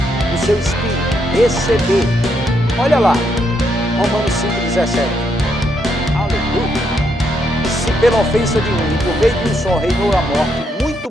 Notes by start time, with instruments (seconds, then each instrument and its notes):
Already playing: lead electric guitar F5
0.00 fingered electric bass C2, distorted electric guitar C3
0.18 fingered electric bass F1, distorted electric guitar F2, lead electric guitar E5, kick
0.43 fingered electric bass F1, distorted electric guitar F2, lead electric guitar D5, snare, china
0.65 fingered electric bass F1, distorted electric guitar F2, lead electric guitar C5, kick
0.90 china
1.10 fingered electric bass F1, distorted electric guitar F2, lead electric guitar E5, kick
1.31 lead electric guitar F5, snare
1.45 high tom
1.55 fingered electric bass F1, distorted electric guitar F2, lead electric guitar D5, mid tom
1.68 floor tom
1.78 fingered electric bass A#1, distorted electric guitar A#2, lead electric guitar D5, kick, china, crash
2.02 fingered electric bass A#1, distorted electric guitar A#2, kick
2.24 fingered electric bass C2, distorted electric guitar C3, lead electric guitar A#4, snare, china
2.47 fingered electric bass A#1, distorted electric guitar A#2, lead electric guitar A4, kick
2.68 fingered electric bass A#1, distorted electric guitar A#2, lead electric guitar A#4, kick, china
2.90 lead electric guitar A4
3.12 fingered electric bass A#1, distorted electric guitar A#2, lead electric guitar A#4, snare, china
3.37 fingered electric bass A#1, distorted electric guitar A#2, lead electric guitar C5, kick
3.59 fingered electric bass A#1, distorted electric guitar A#2, lead electric guitar D5, kick, china
4.04 fingered electric bass C2, distorted electric guitar C3, lead electric guitar E5, snare, china
4.27 fingered electric bass A#1, distorted electric guitar A#2, lead electric guitar D5, kick
4.50 lead electric guitar F5, china
4.94 fingered electric bass A#1, distorted electric guitar A#2, snare, china
5.39 fingered electric bass D1, distorted electric guitar D2, kick, china
5.44 lead electric guitar D5
5.62 fingered electric bass D1, distorted electric guitar D2, kick
5.78 lead electric guitar E5
5.85 fingered electric bass F1, distorted electric guitar F2, snare, china
5.89 lead electric guitar F5
6.07 fingered electric bass D1, distorted electric guitar D2, kick
6.30 fingered electric bass D1, distorted electric guitar D2, lead electric guitar F5, kick, china
6.54 lead electric guitar G5
6.74 fingered electric bass D#1, distorted electric guitar D#2, snare, china
6.97 fingered electric bass D1, distorted electric guitar D2, lead electric guitar F5, kick
7.20 fingered electric bass D#1, distorted electric guitar D#2, kick, china
7.42 lead electric guitar D5
7.65 fingered electric bass F1, distorted electric guitar F2, lead electric guitar E5, snare, china
7.87 fingered electric bass D#1, distorted electric guitar D#2, lead electric guitar D5, kick
8.11 snare
8.34 lead electric guitar A4, high tom
8.45 high tom
8.55 fingered electric bass D1, distorted electric guitar D2, lead electric guitar C5, mid tom
8.79 lead electric guitar D5, floor tom
8.90 floor tom
8.99 fingered electric bass D1, distorted electric guitar D2, kick, open hi-hat
9.22 fingered electric bass F1, distorted electric guitar F2, kick
9.44 fingered electric bass D1, distorted electric guitar D2, snare, open hi-hat
9.66 fingered electric bass D1, distorted electric guitar D2, lead electric guitar E5
9.89 fingered electric bass A#1, distorted electric guitar A#2, lead electric guitar F5, kick, open hi-hat
10.11 fingered electric bass D1, distorted electric guitar D2, kick
10.34 fingered electric bass D#1, distorted electric guitar D#2, lead electric guitar E5, snare, open hi-hat
10.80 lead electric guitar D5, kick, open hi-hat